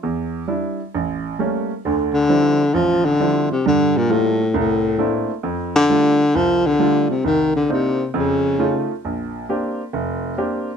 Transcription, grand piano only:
X:1
M:4/4
L:1/8
Q:"Swing" 1/4=133
K:Dm
V:1 name="Grand piano"
E,,2 [G,DE] z A,,,2 [G,A,B,^C] z | [D,,D,]2 [F,G,CDE] z A,,,2 [F,G,CDE] z | [G,,G,]2 [G,A,B,F] z C,,2 [A,B,CDE] z | F,,2 [G,A,DF] z C,,2 [G,A,DF] z |
C,,2 [B,CD_E] z F,,2 [A,^CEF] z | B,,,2 [B,CDG] z F,,,2 [B,CDG] z |]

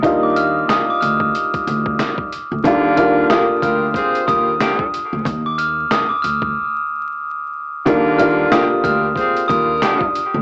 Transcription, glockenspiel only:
X:1
M:4/4
L:1/16
Q:"Swing 16ths" 1/4=92
K:Eb
V:1 name="Glockenspiel"
z d' f'2 e' d' f'6- f' z3 | z2 f'2 e'2 f'4 e'6 | z d' f'2 e' d' f'6- f' z3 | z2 f'2 e'2 f'4 e'6 |]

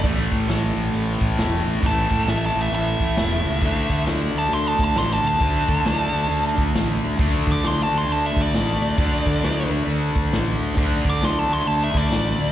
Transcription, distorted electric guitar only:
X:1
M:4/4
L:1/8
Q:"Swing" 1/4=134
K:D
V:1 name="Distorted electric guitar"
[A,,E,A,]8 | [A,,E,A,]8 | [D,A,D]8 | [D,A,D]8 |
[D,A,D]8 | [D,A,D]8 | [D,A,D]8 |]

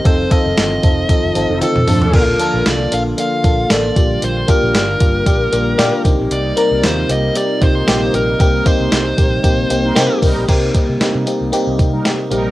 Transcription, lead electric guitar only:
X:1
M:4/4
L:1/8
Q:"Swing 16ths" 1/4=115
K:Cdor
V:1 name="Lead electric guitar"
c e4- e A2 | B2 d f f2 d2 | c B6 z | d2 c e d c2 B |
B c6 z | z8 |]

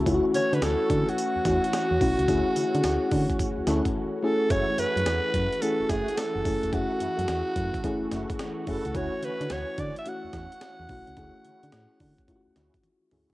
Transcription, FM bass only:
X:1
M:4/4
L:1/16
Q:"Swing 16ths" 1/4=108
K:F#m
V:1 name="FM bass" clef=bass
D,, z D, D, D,, z D, z2 E,, E,, z2 E,, B,,, C,, | D,, z D, D, D,, z D, z2 D,, D,, z4 z | F,,, z F,, F,, E,, z F,, z2 F,,, F,,, z2 F,,, F,,, E,,, | F,,, z F,, F,, E,, z F,, z2 F,,, F,,, z3 F,,, C,, |
D,, z D, D, D,, z D, z2 E,, E,, z2 E,, B,,, C,, | D,, z D, D, A,, z D, z2 D,, D,, z3 D,, C,, |]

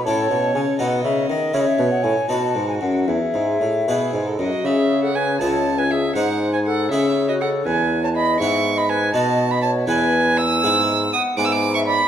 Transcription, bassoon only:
X:1
M:6/8
L:1/8
Q:3/8=80
K:E
V:1 name="Bassoon" clef=bass
A,, B,, C, B,, C, D, | C, B,, A,, B,, G,, F,, | E,, G,, A,, B,, G,, F,, | [K:C#m] C,3 C,,3 |
G,,3 C,3 | E,,3 G,,3 | B,,3 E,,3 | [K:E] G,,2 z G,,3 |]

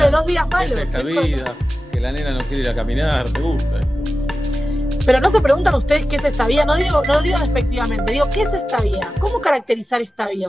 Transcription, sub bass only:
X:1
M:4/4
L:1/16
Q:"Swing 16ths" 1/4=127
K:Dm
V:1 name="Sub bass" clef=bass
D,,,8 z2 A,,, z4 z | D,,,8 A,,,8 | D,,,8- D,,,2 F,,, A,,, A,,,4 | D,,,8 A,,,8 |
D,,,8 z2 A,,, z4 z |]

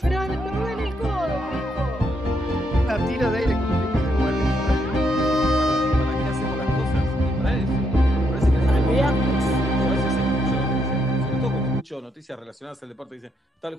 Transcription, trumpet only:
X:1
M:4/4
L:1/8
Q:1/4=122
K:Cdor
V:1 name="Trumpet"
G4 e4 | d4 c2 A2 | G4 e4 | c6- c z |
c z c6- | c8 |]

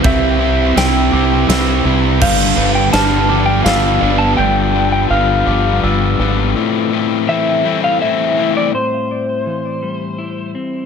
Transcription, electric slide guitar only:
X:1
M:3/4
L:1/16
Q:1/4=83
K:Am
V:1 name="Electric slide guitar"
e4 g6 z2 | f3 g a3 g f3 a | g3 g f4 z4 | z4 e3 f e3 d |
c8- c2 z2 |]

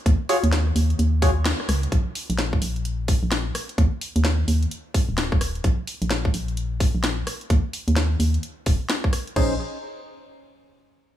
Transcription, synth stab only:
X:1
M:4/4
L:1/8
Q:"Swing 16ths" 1/4=129
K:Bbm
V:1 name="Synth stab"
z [FGAd] z3 [FGAd] z2 | z8 | z8 | z8 |
z8 | [DEAc] z6 z |]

